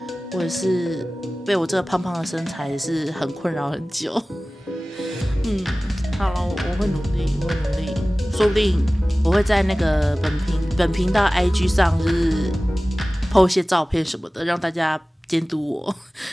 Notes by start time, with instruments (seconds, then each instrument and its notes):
Already playing: ambient pad B3 C#5 F#5 A#5
0.09 synth pluck B4, closed hi-hat
0.32 synth pluck C#5, closed hi-hat
0.40 synth pluck C#5, snare
0.54 synth pluck C#5, closed hi-hat
0.63 synth stab B2 C#4 D#4 F#4 A#4, closed hi-hat
0.86 synth pluck B4
1.00 synth stab B2 C#4 D#4 F#4 A#4, synth pluck B4
1.23 synth stab B2 C#4 D#4 F#4 A#4, closed hi-hat
1.46 closed hi-hat
1.55 closed hi-hat
1.69 synth stab C#3 D#4 E4 G#4 B4
1.92 closed hi-hat
2.15 closed hi-hat
2.23 ambient pad B5, snare
2.38 synth pluck E5, closed hi-hat
2.46 snare, closed hi-hat
2.61 synth pluck E5
2.69 synth pluck E5
2.84 synth stab C#3 D#4 E4 G#4 B4
3.06 closed hi-hat
3.15 synth stab F#3 C#4 E4 G#4 B4
3.29 closed hi-hat
3.52 synth stab F#3 C#4 E4 G#4 B4
4.30 synth stab F#3 C#4 E4 G#4 B4, reverse cymbal
4.67 synth stab F#3 C#4 E4 G#4 B4
4.98 synth stab F#3 C#4 E4 G#4 B4
5.13 synth stab B2 C#4 D#4 F#4 A#4
5.21 kick, closed hi-hat, impact
5.35 synth stab C#4 D#4 F#4 A#4
5.44 open hi-hat
5.58 closed hi-hat
5.67 kick, clap
5.81 closed hi-hat
5.90 wobble bass B1, snare, open hi-hat
6.04 synth pluck D#5, closed hi-hat
6.13 kick, snare, closed hi-hat
6.27 synth pluck D#5
6.36 wobble bass D#2, synth pluck D#5, ambient pad A#5, open hi-hat
6.50 synth stab C#4 D#4 F#4 A#4, closed hi-hat
6.59 kick, clap
6.73 closed hi-hat, high conga
6.81 wobble bass F#1, synth stab C#4 D#4 F#4 A#4, open hi-hat
6.96 closed hi-hat
7.04 kick, closed hi-hat
7.19 synth stab C#4 D#4 F#4 A#4
7.27 open hi-hat
7.41 synth pluck B4, closed hi-hat
7.50 kick, clap
7.64 synth pluck C#5, closed hi-hat
7.73 wobble bass B1, synth pluck C#5, open hi-hat
7.87 synth pluck C#5, closed hi-hat
7.96 synth stab C#4 D#4 F#4 A#4, kick, closed hi-hat
8.19 wobble bass D#2, synth pluck B4, open hi-hat
8.33 synth stab C#4 D#4 F#4 A#4, synth pluck B4, closed hi-hat
8.42 kick, clap
8.56 synth stab C#4 D#4 F#4 A#4, closed hi-hat
8.65 wobble bass C#2, open hi-hat, high conga
8.79 closed hi-hat
8.88 kick, closed hi-hat
9.02 synth stab D#4 E4 G#4 B4
9.10 open hi-hat
9.25 closed hi-hat
9.33 kick, clap
9.48 ambient pad B5, closed hi-hat
9.56 wobble bass C#2, snare, open hi-hat
9.70 synth pluck E5, closed hi-hat
9.79 kick, snare, closed hi-hat
9.93 synth pluck E5
10.02 wobble bass F#2, synth pluck E5, open hi-hat
10.16 synth stab D#4 E4 G#4 B4, closed hi-hat
10.25 kick, clap
10.39 closed hi-hat, high conga
10.48 wobble bass G#1, synth stab D#4 E4 G#4 B4, open hi-hat
10.62 closed hi-hat
10.71 kick, closed hi-hat
10.85 synth stab D#4 E4 G#4 B4
10.94 open hi-hat
11.08 synth pluck B4, closed hi-hat
11.17 kick, clap
11.31 closed hi-hat
11.39 wobble bass C#2, synth pluck G#4, open hi-hat
11.54 synth pluck G#4, closed hi-hat
11.62 synth stab D#4 E4 G#4 B4, kick, closed hi-hat
11.85 wobble bass F#2, open hi-hat
11.99 synth stab D#4 E4 G#4 B4, closed hi-hat
12.08 kick, clap
12.22 snare, closed hi-hat
12.31 wobble bass B1, synth stab D#4 E4 G#4 B4, open hi-hat, high conga
12.45 synth stab C#4 D#4 F#4 A#4, closed hi-hat
12.54 kick, closed hi-hat
12.68 synth stab C#4 D#4 F#4 A#4
12.77 open hi-hat
12.91 closed hi-hat
13.00 kick, clap
13.11 ambient pad A#5, closed hi-hat
13.23 wobble bass B1, snare, open hi-hat
13.37 synth pluck D#5, closed hi-hat